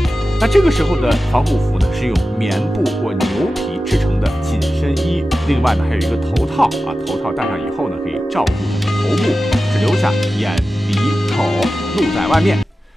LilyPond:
<<
  \new Staff \with { instrumentName = "Lead electric guitar" } { \time 12/8 \key aes \mixolydian \tempo 4. = 57 aes'4. r1 r8 | r1. | r8 aes'8 c''8 ees''8 c''8 r4 aes'8 f'8 aes'8 ees'4 | }
  \new Staff \with { instrumentName = "Upright piano" } { \time 12/8 \key aes \mixolydian <ges' bes' c''>8 <ges' bes' c''>8 <ges' bes' c''>8 <ges' bes' ees''>8 <ges' bes' c''>8 <ges' bes' c''>8 <ges' bes' c''>8 <ges' bes' c''>8 <ges' bes' ees''>8 <ges' bes' c''>8 <ges' bes' c''>8 <ges' bes' c''>8 | <f' g' des''>8 <f' g' des''>8 <f' g' des''>8 <f' g'>8 <f' g' des''>8 <f' g' des''>8 <f' g' des''>8 <f' g' des''>8 <f' g' des''>8 <f' g' des''>8 <f' g' des''>8 <f' g' des''>8 | r1. | }
  \new Staff \with { instrumentName = "Tonewheel organ" } { \time 12/8 \key aes \mixolydian <a des' fes' g''>8 <c' ees' ges' aes'>1~ <c' ees' ges' aes'>4. | <des' ees' g' bes'>1. | <ges c' ees' aes'>1. | }
  \new Staff \with { instrumentName = "Clean electric guitar" } { \time 12/8 \key aes \mixolydian <aes, ges c' ees'>8 r4 <aes, ges c' ees'>8 r2 r8 <aes, ges c' ees'>8 r4 | <ees bes des' g'>8 r4 <ees bes des' g'>8 r2 r8 <ees bes des' g'>8 r4 | <aes, ges c' ees'>8 r4 <aes, ges c' ees'>8 r2 r8 <aes, ges c' ees'>8 r4 | }
  \new Staff \with { instrumentName = "Fingered electric bass" } { \clef bass \time 12/8 \key aes \mixolydian aes,,4. aes,,4. aes,4. ees,4 aes,,8 | ees,4. ees,4. ees4. r4. | aes,4. aes,4. aes,4. ees,4 aes,8 | }
  \new DrumStaff \with { instrumentName = "Drums" } \drummode { \time 12/8 <hh bd>8 hh8 hh8 <hh sn>8 hh8 <hh bd>8 <hh bd>8 hh8 hh8 <hh sn>8 hh8 hh8 | <hh bd>8 hh8 hh8 <hh sn>8 hh8 hh8 <hh bd>8 hh8 hh8 r4. | <bd cymr>8 cymr8 <cymr sn>8 <cymr sn>8 cymr8 cymr8 <bd cymr>8 cymr8 cymr8 <cymr sn>8 cymr8 cymr8 | }
>>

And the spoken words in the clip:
那这个时候的防护服呢，是用棉布或牛皮制成的紧身衣，另外呢还有一个头套啊，头套戴上以后呢，可以罩住整个头部，只留下眼、鼻、口露在外面。